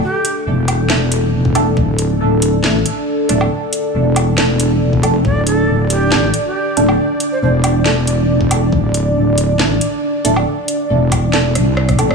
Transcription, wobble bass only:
X:1
M:4/4
L:1/8
Q:"Swing 16ths" 1/4=138
K:Cmix
V:1 name="Wobble bass" clef=bass
z2 E,,,6 | D,,,4 A,,, z2 D,,, | z2 E,,,4- E,,, F,,, | D,,,4 A,,, z2 D,,, |
z2 E,,,6 | D,,,4 A,,, z2 D,,, | z2 E,,,3 C,,2 G,,, |]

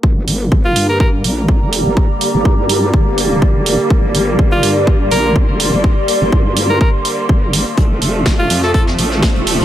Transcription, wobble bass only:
X:1
M:4/4
L:1/16
Q:"Swing 16ths" 1/4=124
K:Gm
V:1 name="Wobble bass" clef=bass
G,,,2 G,,,2 G,,,2 G,,4 B,,,3 F,,,2 G,,,- | G,,, z2 G,,, G,,4 G,,,4 G,,, F,,,2 z | G,,,2 G,,,2 G,,,2 G,,4 B,,,3 F,,,2 G,,,- | G,,, z2 G,,, G,,4 z4 G,,,3 z |
F,,,2 F,,,2 F,,,2 F,,4 A,,,3 E,,,2 F,,, |]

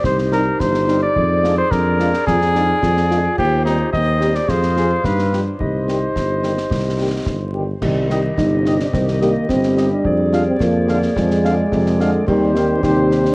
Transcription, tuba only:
X:1
M:2/4
L:1/8
Q:1/4=108
K:Cm
V:1 name="Tuba" clef=bass
C,,2 G,,,2 | F,,2 F,,2 | F,,2 F,,2 | E,,2 E,,2 |
F,,2 G,,2 | C,,2 G,,,2 | C,,2 G,,,2 | C,,2 G,,,2 |
C,,2 G,,,2 | F,,2 F,,2 | F,,2 F,,2 | E,,2 E,,2 |]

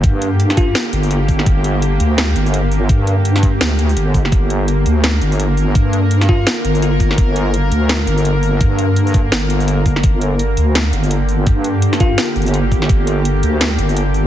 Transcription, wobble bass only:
X:1
M:4/4
L:1/8
Q:"Swing 16ths" 1/4=168
K:Gm
V:1 name="Wobble bass" clef=bass
G,,4 z G,,,3 | G,,,3 D,,2 G,,,3 | G,,4 D,,2 G,,,2 | G,,,3 D,,2 G,,,3 |
G,,4 z G,,,3 | G,,,3 D,,2 G,,,3 | G,,4 G,,,4 | G,,,3 D,,2 G,,,3 |
G,,4 z G,,,3 | G,,,3 D,,2 G,,,3 |]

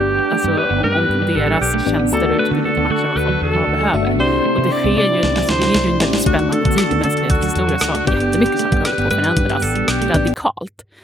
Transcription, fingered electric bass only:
X:1
M:4/4
L:1/16
Q:1/4=116
K:D
V:1 name="Fingered electric bass" clef=bass
G,,,2 z G,, z G,,, G,,2 G,,2 A,,,2 B,,,2 A,,,2 | D,,2 z D, z D,, D,2 D,,2 E,,2 D,,2 G,,,2 | =C,,2 z =C, z C,, C,2 C,,2 D,,2 C,,2 A,,,2 | D,,2 z D, z D,, D,2 D,,2 E,,2 D,,2 G,,,2- |
G,,,2 z G,, z G,,, G,,2 G,,2 A,,,2 B,,,2 A,,,2 |]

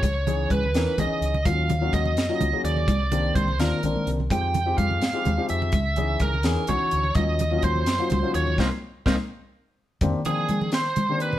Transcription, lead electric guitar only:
X:1
M:6/8
L:1/8
Q:3/8=84
K:Cm
V:1 name="Lead electric guitar"
_d2 _c2 e2 | f2 e3 d- | d2 c B2 z | g2 f3 =e- |
=e2 B2 _d2 | e2 c3 _d | [Bce] z [Bce] z3 | [K:Fm] z A2 c2 =B |]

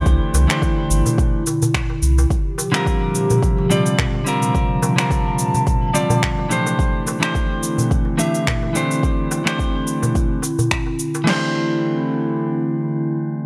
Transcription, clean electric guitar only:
X:1
M:4/4
L:1/16
Q:"Swing 16ths" 1/4=107
K:Cmix
V:1 name="Clean electric guitar"
[E,A,DGc]3 [E,A,DGc]6- [E,A,DGc] z6 | z3 [D,G,CFB]6- [D,G,CFB] [D,G,CFd]4 [D,G,CFB]2- | [D,G,CFB]3 [D,G,CFB]6- [D,G,CFB] [D,G,CFd]4 [E,A,DGc]2- | [E,A,DGc]3 [E,A,DGc]6- [E,A,DGc] [E,A,DGe]4 [E,A,DGc]2- |
[E,A,DGc]3 [E,A,DGc]6- [E,A,DGc] z6 | [E,A,DGc]16 |]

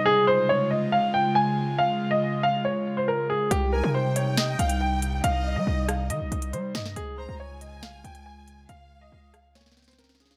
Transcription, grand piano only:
X:1
M:4/4
L:1/16
Q:1/4=139
K:Dblyd
V:1 name="Grand piano"
A2 c2 d2 e2 f2 g2 a4 | f3 e3 f2 d3 c B2 A2 | G2 B2 c2 d2 e2 f2 g4 | f3 e3 f2 e4 c2 e2 |
A2 c2 d2 e2 f2 g2 a4 | f3 e3 f2 d3 c B2 A2 |]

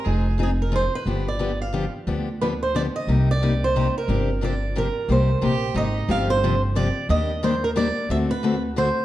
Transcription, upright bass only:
X:1
M:3/4
L:1/8
Q:"Swing" 1/4=179
K:Gphr
V:1 name="Upright bass" clef=bass
F,,,6 | G,,,6 | D,,6 | C,,6 |
G,,,6 | C,,2 B,,,2 A,,,2 | G,,,6 | E,,6 |
D,,6 |]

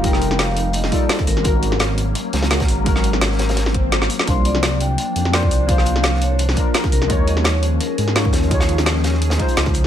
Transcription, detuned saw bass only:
X:1
M:4/4
L:1/8
Q:"Swing 16ths" 1/4=170
K:Cphr
V:1 name="Detuned saw bass" clef=bass
F,,,4- F,,, z2 A,,, | A,,,4 z D,,2 A,,,- | A,,,4- A,,, A,,,2 z | C,,4 z F,,2 C,,- |
C,,4- C,, z2 C,, | E,,4 z A,,2 E,,- | E,,4- E,, z D,,2 |]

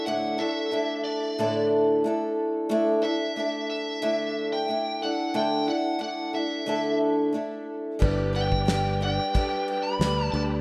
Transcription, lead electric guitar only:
X:1
M:4/4
L:1/16
Q:1/4=90
K:D
V:1 name="Lead electric guitar"
f2 e4 d4 z6 | z2 e4 e4- e g3 f2 | g2 f2 f2 e4 z6 | z2 g4 g4- g b3 a2 |]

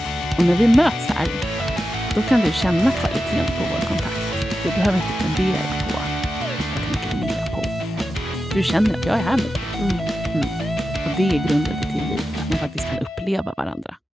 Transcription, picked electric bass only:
X:1
M:4/4
L:1/16
Q:1/4=173
K:A
V:1 name="Picked electric bass" clef=bass
D,,2 D,,2 D,,2 D,,2 D,,2 B,,2 D,,2 D,,2 | A,,,2 F,,,2 A,,,2 A,,,2 A,,,4 D,,2 E,,,2 | E,,,2 E,,,2 E,,,2 E,,,2 E,,,2 D,,2 E,,,2 A,,,2 | A,,,2 F,,,2 A,,,2 A,,,2 A,,,4 E,,,2 D,,2 |
D,,2 D,,2 D,,2 D,,2 D,,2 B,,2 D,,2 G,,,2 | A,,,2 A,,,2 A,,,2 A,,,2 A,,,2 A,,,2 D,,2 E,,,2 | E,,,2 E,,,2 E,,,2 E,,,2 E,,,2 E,,,2 E,,,2 A,,,2 | A,,,2 A,,,2 A,,,2 A,,,2 A,,,2 A,,,2 C,,2 D,,2 |
D,,2 D,,2 D,,2 D,,2 D,,2 D,,2 ^D,,4 | E,,, z2 E,,,2 z8 z3 |]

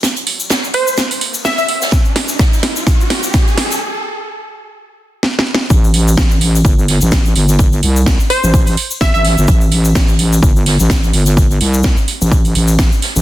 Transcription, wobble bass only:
X:1
M:4/4
L:1/16
Q:"Swing 16ths" 1/4=127
K:Am
V:1 name="Wobble bass" clef=bass
z16 | z16 | z16 | A,,,4 A,,,4 G,,,3 A,,,3 G,,,2- |
G,,,2 C,,3 z2 A,,,3 z2 A,,, A,,,2 G,,, | A,,,4 A,,,4 G,,,3 A,,,3 G,,,2- | G,,,2 C,,3 z2 A,,,3 A,,,3 z2 A,,, |]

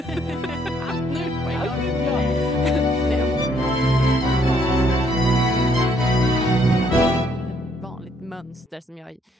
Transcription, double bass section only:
X:1
M:4/4
L:1/8
Q:1/4=139
K:Bphr
V:1 name="Double bass section" clef=bass
E,,,2 E,,,2 E,,,2 E,,,2 | D,,2 D,,2 D,,2 D,,2 | C,,2 C,,2 C,,2 C,,2 | B,,,2 B,,,2 B,,,2 B,,,2 |
E,,, z6 z |]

